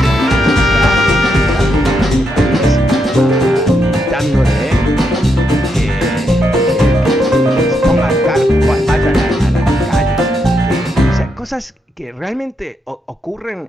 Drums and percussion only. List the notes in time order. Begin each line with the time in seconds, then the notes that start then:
0.05 ride bell, shekere
0.19 snare, shekere
0.30 kick, ride bell, low conga, shekere
0.44 snare, high conga, shekere
0.56 kick, ride bell, shekere
0.70 shekere
0.82 kick, ride bell, high conga, low conga, shekere
0.97 ride bell, shekere
1.08 ride bell, shekere
1.23 snare, shekere
1.34 kick, open hi-hat, high conga, low conga, shekere
1.48 snare, ride bell, shekere
1.60 ride bell, high conga, shekere
1.74 kick, shekere
1.85 snare, ride bell, high conga, low conga, shekere
1.99 snare, high conga, shekere
2.11 ride bell, shekere
2.25 shekere
2.37 kick, snare, ride bell, high conga, low conga, shekere
2.52 snare, high conga, shekere
2.63 kick, snare, closed hi-hat, shekere
2.77 shekere
2.88 snare, closed hi-hat, high conga, low conga, shekere
3.03 snare, closed hi-hat, shekere
3.14 closed hi-hat, shekere
3.29 snare, shekere
3.40 closed hi-hat, high conga, low conga, shekere
3.54 closed hi-hat, shekere
3.66 kick, closed hi-hat, high conga, shekere
3.82 shekere
3.93 closed hi-hat, high conga, low conga, shekere
4.08 shekere
4.19 closed hi-hat, shekere
4.34 shekere
4.45 open hi-hat, high conga, low conga, shekere
4.59 high conga, shekere
4.71 kick, snare, closed hi-hat, shekere
4.86 shekere
4.97 snare, closed hi-hat, high conga, shekere
5.12 snare, shekere
5.23 closed hi-hat, shekere
5.37 shekere
5.49 closed hi-hat, high conga, low conga, shekere
5.63 snare, closed hi-hat, shekere
5.74 kick, snare, closed hi-hat, high conga, shekere
5.90 shekere
6.01 closed hi-hat, high conga, low conga, shekere
6.15 closed hi-hat, high conga, shekere
6.27 closed hi-hat, shekere
6.42 shekere
6.53 open hi-hat, low conga, shekere
6.67 closed hi-hat, high conga, shekere
6.79 kick, snare, closed hi-hat, shekere
6.94 shekere
7.05 snare, closed hi-hat, high conga, shekere
7.21 snare, closed hi-hat, shekere
7.32 closed hi-hat, shekere
7.47 snare, shekere
7.58 closed hi-hat, high conga, low conga, shekere
7.72 closed hi-hat, shekere
7.84 kick, snare, closed hi-hat, high conga, shekere
7.98 shekere
8.10 closed hi-hat, high conga, low conga, shekere
8.23 high conga, shekere
8.35 closed hi-hat, shekere
8.50 shekere
8.61 open hi-hat, low conga, shekere
8.76 high conga, shekere
8.87 kick, closed hi-hat, shekere
9.02 shekere
9.15 kick, snare, closed hi-hat, high conga, low conga, shekere
9.28 snare, shekere
9.40 closed hi-hat, shekere
9.55 shekere
9.67 kick, open hi-hat, high conga, low conga, shekere
9.81 closed hi-hat, shekere
9.92 kick, closed hi-hat, high conga, shekere
10.07 shekere
10.18 closed hi-hat, high conga, shekere
10.34 closed hi-hat, shekere
10.45 closed hi-hat, shekere
10.59 shekere
10.70 snare, closed hi-hat, high conga, low conga, shekere
10.85 closed hi-hat, high conga, shekere
10.97 kick, crash, low conga, shekere